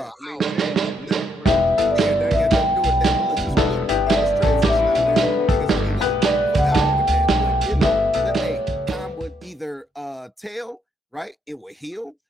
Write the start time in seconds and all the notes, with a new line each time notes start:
0.40 snare
0.58 snare
0.76 snare
1.11 snare
1.45 E1 G3 B3 E4 G4 E5, kick, snare, closed hi-hat
1.78 G1 B3 E4 A4, closed hi-hat
1.91 D5
1.98 snare, closed hi-hat
2.31 A1 E5, kick, closed hi-hat
2.51 G5, kick, snare, closed hi-hat
2.84 B1, closed hi-hat
3.04 snare, closed hi-hat
3.37 G1, closed hi-hat
3.47 F#1
3.56 E1 B3 D4 E4 A4, kick, snare, closed hi-hat
3.89 G1 B3 E4 G4, closed hi-hat
4.07 E5, snare, closed hi-hat
4.13 D5
4.42 A1 C#4 A4, kick, snare, closed hi-hat
4.62 B3 G4, kick, snare, closed hi-hat
4.68 E5
4.79 G3 E4
4.95 B1 E3 C#4, closed hi-hat
5.06 D3 B3
5.16 snare, closed hi-hat
5.21 B4
5.48 G1 A3 B3 G4 A4, kick, closed hi-hat
5.59 F#1
5.69 G1, snare, closed hi-hat
6.01 B1 B3 G4 B4, closed hi-hat
6.22 D5, snare, closed hi-hat
6.55 C#2 F#5, kick, closed hi-hat
6.72 A5, kick, snare, closed hi-hat
6.80 G5
7.07 D2, closed hi-hat
7.28 B1, snare, closed hi-hat
7.61 closed hi-hat
7.71 C#2
7.81 G1 B3 G4 A4 E5, kick, snare, closed hi-hat
8.14 B1 B3 G4 A4, closed hi-hat
8.26 D5
8.35 C#5, snare, closed hi-hat
8.67 C#2, kick, closed hi-hat
8.87 B4, kick, snare, closed hi-hat
9.21 D2, kick, closed hi-hat
9.41 snare, closed hi-hat
9.74 B1, closed hi-hat
9.84 F#1